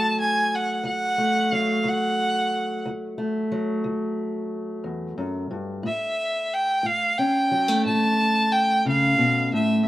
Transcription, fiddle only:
Already playing: A5
0.20 G#5
0.55 F#5
0.87 F#5
1.54 F5
1.88 F#5
5.87 E5
6.53 G5
6.86 F5
7.18 G5
7.85 A5
8.52 G5
8.88 F5
9.54 E5

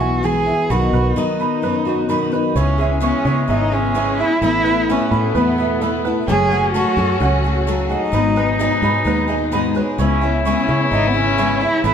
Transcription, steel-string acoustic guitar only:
Already playing: E2 B2 E3 F#4
0.01 B3
0.24 E3
0.48 B3
0.70 B2 D#3 B3 D#4
0.93 D#4
1.16 D#3
1.62 F#2
1.86 F#4
2.08 D#3
2.32 D#4

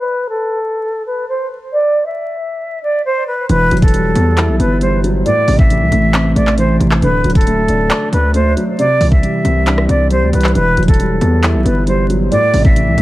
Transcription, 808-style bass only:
3.49 E1
3.71 E1
4.16 E2
4.49 B1
4.60 G1
5.48 A1
5.81 C2
5.92 A1
6.36 A1
6.80 A1
7.02 D1
7.24 D1
7.68 D1
8.13 D2
9.01 C2
9.45 C2
9.89 C2
10.22 D2
10.33 C2
10.55 E1
10.77 E1
11.21 E2
11.54 B1
11.65 G1
12.54 A1
12.87 C2
12.98 A1

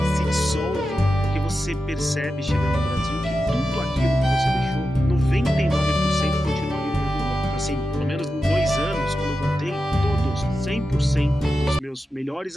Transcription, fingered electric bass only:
Already playing: D2
0.98 G1
2.48 D2
2.97 A1
3.46 B1
3.96 C2
4.46 B1
4.95 C2
5.45 D2
6.94 G1
8.43 G1
9.92 D2
10.41 B1
10.91 C2
11.41 D2

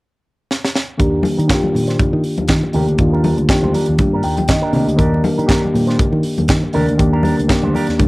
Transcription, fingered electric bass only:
1.00 D#2
1.39 D#3
1.74 A#2
2.13 D#3
2.38 D#2
2.49 D#3
2.74 D#2
2.88 D2
2.99 D#2
3.38 D2
3.63 D2
3.89 D#2
3.99 G2
4.24 D#2
4.49 D#3
4.73 C3
4.87 D2
4.99 D#2
5.39 D#3
5.74 A#2
6.12 D#3
6.39 D#2
6.49 D#3
6.75 D#2
6.89 D2
7.00 D#2
7.39 D2
7.64 D2
7.89 D#2
8.00 G2

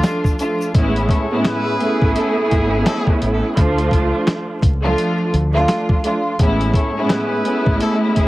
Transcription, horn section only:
1.10 C#4 A4 C#5
1.45 E4 G#4 B4
2.16 C#4 E4 A4
2.50 C#4 E4 G#4
2.86 C#4 E4 A4
6.74 C#4 A4 C#5
7.09 E4 G#4 B4
7.81 C#4 E4 A4
8.16 C#4 E4 G#4

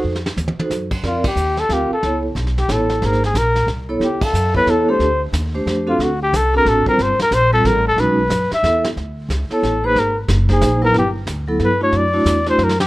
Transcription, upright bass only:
0.04 F2
0.37 D#2
0.58 muted upright bass stroke
0.70 F#2
1.03 F2
1.36 D#2
1.69 D2
1.91 muted upright bass stroke
2.03 C#2
2.35 B1
2.68 A1
3.02 G#1
3.34 A#1
3.67 C2
4.00 C#2
4.33 F#2
4.66 E2
4.99 D2
5.32 D#2
5.66 F2
5.99 D2
6.33 C2
6.65 A1
6.87 muted upright bass stroke
6.98 G1
7.19 muted upright bass stroke
7.31 A#1
7.64 A1
7.96 B1
8.29 F#2
8.51 muted upright bass stroke
8.63 E2
8.96 D2
9.29 C#2
9.49 muted upright bass stroke
9.62 A1
9.95 G#1
10.28 F#1
10.61 A#1
10.93 G1
11.27 D2
11.59 G2
11.92 F#2
12.25 E2
12.58 F#2

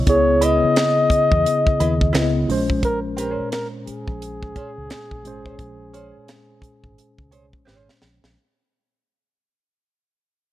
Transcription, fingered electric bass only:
0.07 C#2
0.64 muted fingered electric bass stroke
1.10 muted fingered electric bass stroke
1.32 E2
1.81 D#2
2.14 C#2
2.49 A#1
3.40 muted fingered electric bass stroke
3.88 muted fingered electric bass stroke
4.08 A#1
4.56 muted fingered electric bass stroke
4.78 C#2
5.12 A#1
5.25 G#1
5.59 A#1
6.16 muted fingered electric bass stroke
6.62 muted fingered electric bass stroke
6.84 G#1
7.19 C#2
7.33 C2
7.54 A#1
7.67 G#1
8.02 A#1
8.23 A#1

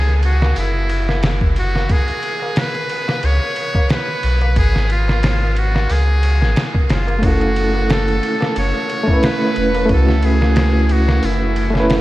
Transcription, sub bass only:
Already playing: C#2
0.57 F#1
3.23 C#2
4.23 B1
4.56 G#1
5.90 C#2
6.42 G#1
6.90 F#1
8.57 F#1
9.57 E1
9.90 C#2
11.23 F#1

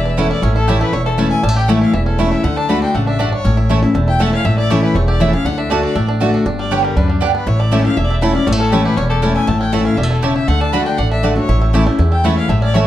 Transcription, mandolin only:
0.17 A3 E4 C#5 A5
0.67 A3 E4 C#5 A5
1.18 A3 E4 C#5 A5
1.68 A3 E4 C#5 A5
2.19 A3 E4 C#5 A5
2.69 A3 F#4 D5 A5
3.19 A3 F#4 D5 A5
3.69 A3 E4 C#5 A5
4.20 A3 E4 C#5 A5
4.70 A3 E4 C#5 A5
5.20 A3 E4 C#5 A5
5.70 A3 F#4 D5 A5
6.20 A3 F#4 D5 A5
6.71 B3 G4 D5 G5
7.21 B3 G4 D5 G5
7.72 A3 E4 C#5 A5
8.22 A3 E4 C#5 A5
8.72 A3 E4 C#5 A5
9.22 A3 E4 C#5 A5
9.72 A3 E4 C#5 A5
10.22 A3 E4 C#5 A5
10.73 A3 F#4 D5 A5
11.23 A3 F#4 D5 A5
11.74 A3 E4 C#5 A5
12.24 A3 E4 C#5 A5
12.75 A3 E4 C#5 A5

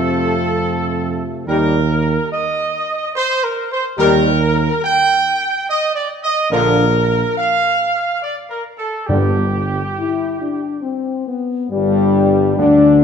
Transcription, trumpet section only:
Already playing: A4
1.48 A#4
2.31 D#5
3.15 C5
3.43 A#4
3.71 C5
3.98 A#4
4.84 G5
5.69 D#5
5.94 D5
6.23 D#5
6.51 A#4
7.37 F5
8.23 D5
8.50 A#4
8.78 A4
9.07 G4
11.71 G3
12.59 D4

